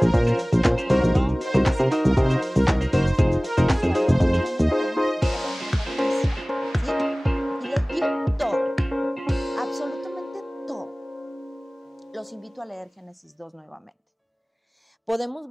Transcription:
0.02 A#1 A#4, muted clean electric guitar stroke, shaker
0.13 A#2 C#4 F4 A#4 C5, muted clean electric guitar stroke, kick, closed hi-hat, shaker
0.27 C#4 F4 C5, shaker
0.39 muted clean electric guitar stroke, open hi-hat, shaker
0.52 A#1 C5, muted clean electric guitar stroke, shaker
0.64 A#2 C#4 F4 A#4 C5, muted clean electric guitar stroke, kick, snare, clap, closed hi-hat, shaker
0.78 C#4 F4 C5, shaker
0.90 C2 D#4 F#4 A#4 C5, open hi-hat, shaker
1.03 A#1, muted clean electric guitar stroke, shaker
1.15 C2 D#4 A#4 C5, kick, closed hi-hat, shaker
1.29 muted clean electric guitar stroke, shaker
1.40 C5, muted clean electric guitar stroke, open hi-hat, shaker
1.54 C2 D#4 F#4 A#4 C5, shaker
1.66 C3 A#4, muted clean electric guitar stroke, kick, snare, clap, closed hi-hat, shaker
1.79 C3 D#4 A#4 C5, shaker
1.91 D#4 F#4 A#4 C5 D#5, open hi-hat, shaker
2.05 C2 A#4, muted clean electric guitar stroke, shaker
2.17 C3 D#4 F#4 A#4 C5 D#5, muted clean electric guitar stroke, kick, closed hi-hat, shaker
2.30 D#4 A#4 C5, shaker
2.42 muted clean electric guitar stroke, open hi-hat, shaker
2.55 C2 A#4, muted clean electric guitar stroke, shaker
2.67 C2 D#4 F#4 A#4 D#5, muted clean electric guitar stroke, kick, snare, clap, closed hi-hat, shaker
2.81 D#4 A#4 C5, shaker
2.93 F#1 D#4 F#4 A#4 C5, open hi-hat, shaker
3.06 muted clean electric guitar stroke, shaker
3.18 F1 D#4 F4 G#4 C5, kick, closed hi-hat, shaker
3.32 muted clean electric guitar stroke, shaker
3.44 A#4, muted clean electric guitar stroke, open hi-hat, shaker
3.57 F1 D#4 F4 G#4 C5, shaker
3.69 F2 G#4, muted clean electric guitar stroke, kick, snare, clap, closed hi-hat, shaker
3.83 F2 D#4 G#4 C5, shaker
3.94 D#4 F4 G#4 C5, open hi-hat, shaker
4.08 F1 C5, muted clean electric guitar stroke, shaker
4.20 F2 D#4 F4 G#4 C5, muted clean electric guitar stroke, kick, closed hi-hat, shaker
4.33 D#4 G#4 C5, shaker
4.46 muted clean electric guitar stroke, open hi-hat, shaker
4.59 D#2 D#5, muted clean electric guitar stroke, shaker
4.71 D#4 F4 G#4 C5
4.97 D#4 F4 G#4 C5 D#5
5.22 C#4 F4 A#4 C5, kick, closed hi-hat, crash, downlifter
5.35 muted clean electric guitar stroke
5.47 muted clean electric guitar stroke, closed hi-hat
5.61 C#4 F4 C5
5.73 finger snap, muted clean electric guitar stroke, kick, closed hi-hat
5.86 C#4 F4 A#4 C5
5.98 C#4 F4 A#4 C5, closed hi-hat
6.12 muted clean electric guitar stroke
6.24 muted clean electric guitar stroke, kick, closed hi-hat
6.37 C#4 F4 C5
6.49 C#4 A#4 C5, muted clean electric guitar stroke, closed hi-hat
6.63 muted clean electric guitar stroke
6.75 finger snap, muted clean electric guitar stroke, kick, closed hi-hat
6.88 C#4 F4 A#4 C5 D#5
7.00 C#4 F4 C5, closed hi-hat
7.13 muted clean electric guitar stroke
7.25 C#4 F4 A#4 C5, kick
7.39 muted clean electric guitar stroke
7.51 muted clean electric guitar stroke
7.64 C#4 F4 C5
7.76 finger snap, muted clean electric guitar stroke, kick
7.90 C#4 F4 A#4 C5
8.02 C#4 F4 A#4 C5 D#5
8.15 muted clean electric guitar stroke
8.27 muted clean electric guitar stroke, kick
8.40 C#4 F4 C5
8.52 C#4 A#4 C5, muted clean electric guitar stroke
8.66 muted clean electric guitar stroke
8.78 C#4 F4 C5, finger snap, kick
8.91 C#4 A#4 C5, muted clean electric guitar stroke
9.03 muted clean electric guitar stroke
9.17 C#4 F4 C5
9.27 C#4 F4 A#4, kick, crash
9.31 C5

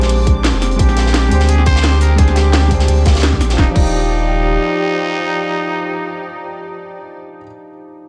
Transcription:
Already playing: A#1 G#3 C4 D4 G4 C5 D6
0.01 snare, closed hi-hat
0.09 closed hi-hat, open hi-hat
0.27 kick, closed hi-hat
0.44 snare, closed hi-hat
0.54 F1, snare
0.62 G4, snare, closed hi-hat, open hi-hat
0.71 closed hi-hat
0.76 A#1 G#3 D4 G4, kick, closed hi-hat
0.80 G4 C5
0.89 snare, closed hi-hat
0.97 snare, closed hi-hat
1.06 snare
1.14 snare, closed hi-hat
1.28 D2 G#3 D4, closed hi-hat
1.33 G4 C5
1.40 snare, closed hi-hat
1.49 G#4, closed hi-hat
1.58 snare
1.66 C5, kick, closed hi-hat
1.76 snare
1.83 snare, closed hi-hat
2.01 A#4, closed hi-hat, open hi-hat
2.16 G#3 D4 G#4, kick, closed hi-hat
2.20 G4 C5
2.27 snare, closed hi-hat
2.36 G4, snare, closed hi-hat
2.53 snare, closed hi-hat
2.68 G#3 D4, kick, closed hi-hat
2.72 G4 C5
2.80 snare, closed hi-hat
2.88 D2, closed hi-hat, open hi-hat
3.06 D2, kick, snare, closed hi-hat
3.15 snare, closed hi-hat
3.19 snare, closed hi-hat
3.23 snare, closed hi-hat
3.33 kick, snare
3.41 A#1, snare, closed hi-hat, open hi-hat
3.50 F3, snare, closed hi-hat
3.57 D#1 F3 D4 D#4 G4 D5, kick, snare
3.63 G4
3.71 F3 D5
3.76 D#1 D#4, kick, crash
3.81 G4

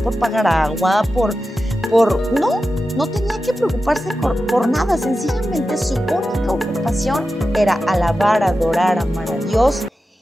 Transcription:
Already playing: G#3 A#3 C#4 F4 G#4 C#5 A#5
0.12 shaker
0.24 cross-stick, shaker
0.38 shaker
0.51 kick, shaker
0.64 shaker
0.77 shaker
0.92 shaker
1.04 kick, shaker
1.18 shaker
1.31 shaker
1.44 shaker
1.57 kick, shaker
1.70 mid tom, shaker
1.83 A#3 F4 G#4 A#4, cross-stick, shaker
1.98 shaker
2.09 D#3 B3 F#4 A#4 D5, kick, shaker
2.19 D#5
2.24 shaker
2.37 cross-stick, shaker
2.50 shaker
2.63 kick, shaker
2.77 mid tom, shaker
2.90 shaker
3.04 shaker
3.16 kick, shaker
3.30 cross-stick, shaker
3.43 shaker
3.56 shaker
3.69 kick, shaker
3.83 shaker
3.96 cross-stick, shaker
4.10 cross-stick, shaker
4.22 F#3 G#3 F#4 G#4 A#4 B4, kick, shaker
4.37 shaker
4.49 cross-stick, shaker
4.62 G#4 A#4 B4 F#5, shaker
4.76 kick, shaker
4.89 shaker
5.02 G#4 A#4 B4 F#5, shaker
5.16 shaker
5.28 G#4 A#4 B4 F#5, kick, shaker
5.43 shaker
5.56 C#5, shaker
5.69 F#4 G#4 A#4 B4 D#5 F#5, shaker
5.82 kick, shaker
5.95 A#4 F#5, mid tom, shaker
6.08 G#4 A#4 B4 F#5 G#5, cross-stick, shaker
6.23 D#5 B5, shaker
6.34 G#2 E3 G#3 C#4 D#4 B4 D#5, kick, shaker
6.42 E4
6.49 shaker
6.61 cross-stick, shaker
6.75 G#3 E4 B4 C#5 D#5, shaker
6.88 kick, shaker
7.01 shaker
7.14 G#3 E4 B4 C#5 D#5, shaker
7.29 shaker
7.41 G#3 E4 B4 C#5 D#5, kick, shaker
7.55 cross-stick, shaker
7.68 shaker
7.81 G#3 E4 B4 C#5 D#5, shaker
7.94 kick, shaker
8.07 mid tom, shaker
8.20 G#3 A#3 C#4 F4 G#4 A#4 C#5, cross-stick, shaker
8.35 cross-stick, shaker
8.47 kick, riser, shaker
8.61 shaker
8.74 cross-stick, shaker
8.87 G#4 A#4 C#5, shaker
9.00 kick, shaker
9.14 shaker
9.27 G#4 A#4 C#5, shaker
9.41 shaker
9.53 G#4 A#4 C#5, kick, shaker
9.67 shaker
9.81 shaker

